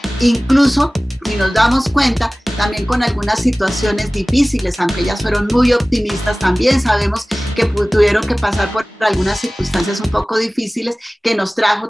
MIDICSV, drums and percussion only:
0, 0, Header, 1, 2, 480
1, 0, Start_track
1, 0, Tempo, 606061
1, 1475, Time_signature, 4, 2, 24, 8
1, 8109, End_track
2, 0, Start_track
2, 0, Title_t, "Drums"
2, 32, Note_on_c, 9, 38, 102
2, 36, Note_on_c, 9, 42, 79
2, 111, Note_off_c, 9, 38, 0
2, 115, Note_off_c, 9, 42, 0
2, 155, Note_on_c, 9, 42, 50
2, 234, Note_off_c, 9, 42, 0
2, 276, Note_on_c, 9, 42, 80
2, 355, Note_off_c, 9, 42, 0
2, 395, Note_on_c, 9, 42, 61
2, 474, Note_off_c, 9, 42, 0
2, 514, Note_on_c, 9, 42, 71
2, 593, Note_off_c, 9, 42, 0
2, 635, Note_on_c, 9, 42, 54
2, 715, Note_off_c, 9, 42, 0
2, 754, Note_on_c, 9, 42, 75
2, 756, Note_on_c, 9, 36, 86
2, 834, Note_off_c, 9, 42, 0
2, 835, Note_off_c, 9, 36, 0
2, 875, Note_on_c, 9, 42, 54
2, 954, Note_off_c, 9, 42, 0
2, 993, Note_on_c, 9, 38, 112
2, 996, Note_on_c, 9, 42, 74
2, 1072, Note_off_c, 9, 38, 0
2, 1075, Note_off_c, 9, 42, 0
2, 1115, Note_on_c, 9, 42, 50
2, 1194, Note_off_c, 9, 42, 0
2, 1235, Note_on_c, 9, 42, 75
2, 1315, Note_off_c, 9, 42, 0
2, 1357, Note_on_c, 9, 42, 52
2, 1436, Note_off_c, 9, 42, 0
2, 1474, Note_on_c, 9, 36, 113
2, 1475, Note_on_c, 9, 42, 76
2, 1554, Note_off_c, 9, 36, 0
2, 1555, Note_off_c, 9, 42, 0
2, 1594, Note_on_c, 9, 42, 52
2, 1674, Note_off_c, 9, 42, 0
2, 1715, Note_on_c, 9, 36, 92
2, 1717, Note_on_c, 9, 42, 83
2, 1794, Note_off_c, 9, 36, 0
2, 1796, Note_off_c, 9, 42, 0
2, 1834, Note_on_c, 9, 42, 53
2, 1913, Note_off_c, 9, 42, 0
2, 1953, Note_on_c, 9, 38, 103
2, 1957, Note_on_c, 9, 42, 78
2, 2032, Note_off_c, 9, 38, 0
2, 2036, Note_off_c, 9, 42, 0
2, 2076, Note_on_c, 9, 42, 51
2, 2155, Note_off_c, 9, 42, 0
2, 2196, Note_on_c, 9, 42, 79
2, 2276, Note_off_c, 9, 42, 0
2, 2316, Note_on_c, 9, 42, 60
2, 2395, Note_off_c, 9, 42, 0
2, 2434, Note_on_c, 9, 36, 85
2, 2434, Note_on_c, 9, 42, 73
2, 2513, Note_off_c, 9, 36, 0
2, 2514, Note_off_c, 9, 42, 0
2, 2556, Note_on_c, 9, 42, 54
2, 2635, Note_off_c, 9, 42, 0
2, 2674, Note_on_c, 9, 42, 78
2, 2753, Note_off_c, 9, 42, 0
2, 2795, Note_on_c, 9, 42, 55
2, 2874, Note_off_c, 9, 42, 0
2, 2913, Note_on_c, 9, 38, 121
2, 2915, Note_on_c, 9, 42, 75
2, 2992, Note_off_c, 9, 38, 0
2, 2995, Note_off_c, 9, 42, 0
2, 3036, Note_on_c, 9, 42, 50
2, 3115, Note_off_c, 9, 42, 0
2, 3156, Note_on_c, 9, 42, 76
2, 3235, Note_off_c, 9, 42, 0
2, 3277, Note_on_c, 9, 42, 51
2, 3356, Note_off_c, 9, 42, 0
2, 3394, Note_on_c, 9, 36, 116
2, 3395, Note_on_c, 9, 42, 77
2, 3473, Note_off_c, 9, 36, 0
2, 3474, Note_off_c, 9, 42, 0
2, 3514, Note_on_c, 9, 42, 51
2, 3593, Note_off_c, 9, 42, 0
2, 3637, Note_on_c, 9, 42, 80
2, 3716, Note_off_c, 9, 42, 0
2, 3754, Note_on_c, 9, 42, 56
2, 3833, Note_off_c, 9, 42, 0
2, 3873, Note_on_c, 9, 38, 99
2, 3876, Note_on_c, 9, 42, 81
2, 3952, Note_off_c, 9, 38, 0
2, 3955, Note_off_c, 9, 42, 0
2, 3995, Note_on_c, 9, 42, 51
2, 4075, Note_off_c, 9, 42, 0
2, 4116, Note_on_c, 9, 42, 79
2, 4196, Note_off_c, 9, 42, 0
2, 4236, Note_on_c, 9, 42, 61
2, 4315, Note_off_c, 9, 42, 0
2, 4354, Note_on_c, 9, 42, 72
2, 4434, Note_off_c, 9, 42, 0
2, 4476, Note_on_c, 9, 42, 55
2, 4555, Note_off_c, 9, 42, 0
2, 4594, Note_on_c, 9, 42, 80
2, 4596, Note_on_c, 9, 36, 86
2, 4673, Note_off_c, 9, 42, 0
2, 4675, Note_off_c, 9, 36, 0
2, 4714, Note_on_c, 9, 42, 56
2, 4794, Note_off_c, 9, 42, 0
2, 4832, Note_on_c, 9, 38, 121
2, 4832, Note_on_c, 9, 39, 98
2, 4835, Note_on_c, 9, 42, 74
2, 4911, Note_off_c, 9, 38, 0
2, 4911, Note_off_c, 9, 39, 0
2, 4914, Note_off_c, 9, 42, 0
2, 4955, Note_on_c, 9, 42, 49
2, 5034, Note_off_c, 9, 42, 0
2, 5075, Note_on_c, 9, 42, 77
2, 5154, Note_off_c, 9, 42, 0
2, 5196, Note_on_c, 9, 42, 51
2, 5275, Note_off_c, 9, 42, 0
2, 5314, Note_on_c, 9, 36, 117
2, 5315, Note_on_c, 9, 42, 76
2, 5393, Note_off_c, 9, 36, 0
2, 5394, Note_off_c, 9, 42, 0
2, 5434, Note_on_c, 9, 42, 51
2, 5513, Note_off_c, 9, 42, 0
2, 5555, Note_on_c, 9, 36, 91
2, 5556, Note_on_c, 9, 42, 81
2, 5634, Note_off_c, 9, 36, 0
2, 5635, Note_off_c, 9, 42, 0
2, 5673, Note_on_c, 9, 42, 56
2, 5752, Note_off_c, 9, 42, 0
2, 5792, Note_on_c, 9, 38, 104
2, 5796, Note_on_c, 9, 42, 82
2, 5871, Note_off_c, 9, 38, 0
2, 5875, Note_off_c, 9, 42, 0
2, 5915, Note_on_c, 9, 42, 52
2, 5994, Note_off_c, 9, 42, 0
2, 6034, Note_on_c, 9, 36, 98
2, 6036, Note_on_c, 9, 42, 82
2, 6113, Note_off_c, 9, 36, 0
2, 6116, Note_off_c, 9, 42, 0
2, 6156, Note_on_c, 9, 42, 63
2, 6235, Note_off_c, 9, 42, 0
2, 6274, Note_on_c, 9, 36, 91
2, 6274, Note_on_c, 9, 42, 76
2, 6353, Note_off_c, 9, 36, 0
2, 6354, Note_off_c, 9, 42, 0
2, 6396, Note_on_c, 9, 42, 55
2, 6475, Note_off_c, 9, 42, 0
2, 6514, Note_on_c, 9, 42, 79
2, 6593, Note_off_c, 9, 42, 0
2, 6634, Note_on_c, 9, 42, 56
2, 6713, Note_off_c, 9, 42, 0
2, 6754, Note_on_c, 9, 36, 105
2, 6754, Note_on_c, 9, 38, 90
2, 6833, Note_off_c, 9, 38, 0
2, 6834, Note_off_c, 9, 36, 0
2, 7234, Note_on_c, 9, 36, 121
2, 7234, Note_on_c, 9, 42, 79
2, 7234, Note_on_c, 9, 49, 101
2, 7313, Note_off_c, 9, 36, 0
2, 7313, Note_off_c, 9, 49, 0
2, 7314, Note_off_c, 9, 42, 0
2, 7476, Note_on_c, 9, 42, 83
2, 7556, Note_off_c, 9, 42, 0
2, 7712, Note_on_c, 9, 38, 106
2, 7716, Note_on_c, 9, 42, 85
2, 7792, Note_off_c, 9, 38, 0
2, 7795, Note_off_c, 9, 42, 0
2, 7953, Note_on_c, 9, 36, 100
2, 7956, Note_on_c, 9, 42, 87
2, 8033, Note_off_c, 9, 36, 0
2, 8035, Note_off_c, 9, 42, 0
2, 8109, End_track
0, 0, End_of_file